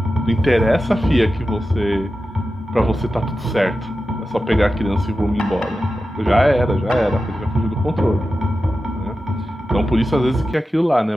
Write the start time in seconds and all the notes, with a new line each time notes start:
0.05 taiko low-mid, taiko mid, taiko high, high woodblock
0.16 taiko low-mid, taiko mid, taiko high, high woodblock
0.27 taiko low-mid, taiko mid
0.38 taiko, taiko low-mid, taiko mid, high woodblock
0.48 taiko high, high woodblock
0.59 taiko, taiko low-mid, taiko mid, taiko high, high woodblock
0.82 high woodblock
0.92 taiko high
1.03 taiko, taiko low-mid, taiko high, high woodblock
1.16 taiko low-mid
1.26 taiko low-mid, taiko high, high woodblock
1.37 taiko low-mid, taiko high, high woodblock
1.48 taiko low-mid, taiko high, high woodblock
1.70 taiko, taiko low-mid, taiko high, high woodblock
1.81 taiko high, high woodblock
1.92 taiko high, high woodblock
2.13 taiko high, high woodblock
2.24 taiko high, high woodblock
2.35 taiko low-mid, taiko high, high woodblock
2.58 taiko high
2.68 taiko high, high woodblock
2.79 taiko, taiko mid, taiko high, high woodblock
2.90 taiko mid
3.01 taiko mid, taiko high, high woodblock
3.11 taiko mid, taiko high, high woodblock
3.22 taiko mid, taiko high, high woodblock
3.44 taiko, taiko mid, taiko high, high woodblock
3.54 taiko high, high woodblock
3.66 taiko high, high woodblock
3.87 taiko high, high woodblock
3.98 taiko high, high woodblock
4.08 taiko mid, taiko high, high woodblock
4.31 taiko high, high woodblock
4.41 taiko high, high woodblock
4.52 taiko, taiko low-mid, taiko high, high woodblock
4.73 taiko low-mid, taiko high, high woodblock
4.84 taiko high, high woodblock
4.95 taiko low-mid, taiko high, high woodblock
5.17 taiko, taiko high, high woodblock
5.27 taiko high, high woodblock
5.37 taiko rim, taiko high, high woodblock
5.60 taiko rim, taiko high, high woodblock
5.71 taiko high, high woodblock
5.81 taiko low-mid, taiko high, high woodblock
6.04 taiko high, high woodblock
6.14 taiko high, high woodblock
6.23 taiko, taiko high, high woodblock
6.36 taiko low-mid, taiko mid
6.46 taiko high, high woodblock
6.57 taiko low-mid, taiko mid, taiko high, high woodblock
6.67 taiko low-mid, taiko mid, taiko high, high woodblock
6.91 taiko rim, taiko, taiko high, high woodblock
7.01 taiko high, high woodblock
7.12 taiko low-mid, taiko mid, taiko high, high woodblock
7.34 taiko high, high woodblock
7.44 taiko low-mid, taiko mid, taiko high, high woodblock
7.55 taiko low-mid, taiko mid, taiko high, high woodblock
7.76 taiko low-mid, taiko mid, taiko high, high woodblock
7.88 taiko high, high woodblock
7.98 taiko, taiko low-mid, taiko high, high woodblock
8.12 taiko low-mid
8.20 taiko low-mid, taiko high, high woodblock
8.31 taiko low-mid, taiko high, high woodblock
8.41 taiko low-mid, taiko high, high woodblock
8.63 taiko, taiko low-mid, taiko high, high woodblock
8.74 taiko high, high woodblock
8.85 taiko high, high woodblock
9.06 taiko high, high woodblock
9.17 taiko high, high woodblock
9.27 taiko low-mid, taiko high, high woodblock
9.48 taiko high, high woodblock
9.59 taiko high, high woodblock
9.69 taiko, taiko mid, taiko high, high woodblock
9.81 taiko mid
9.91 taiko mid, high woodblock
10.02 taiko mid, taiko high, high woodblock
10.12 taiko mid, taiko high, high woodblock
10.34 taiko, taiko mid, taiko high, high woodblock
10.45 taiko high, high woodblock